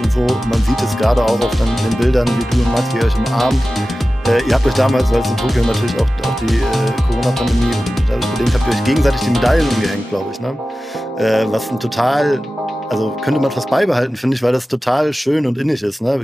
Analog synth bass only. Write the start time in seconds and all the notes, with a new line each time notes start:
0.04 G#1
0.29 G#2
0.43 G#1
0.53 G#1
0.78 G#2
1.03 G#1
1.28 G#2
1.42 G#1
1.53 G#1
1.77 G#2
2.02 C2
2.27 C3
2.41 C2
2.52 C2
2.77 C3
3.01 C2
3.26 C3
3.40 C2
3.51 C2
3.76 G#2
4.01 G#1
4.25 G#2
4.39 G#1
4.50 G#1
4.75 G#2
5.00 G#1
5.25 G#2
5.39 G#1
5.49 G#1
5.74 G#2
5.99 C2
6.24 C3
6.38 C2
6.48 C2
6.74 C3
6.98 C2
7.23 C3
7.37 C2
7.48 C2
7.73 G#2
7.97 G#1
8.22 G#2
8.36 G#1
8.47 G#1
8.72 G#2
8.96 G#1
9.21 G#2
9.35 G#1
9.46 G#1
9.71 G#2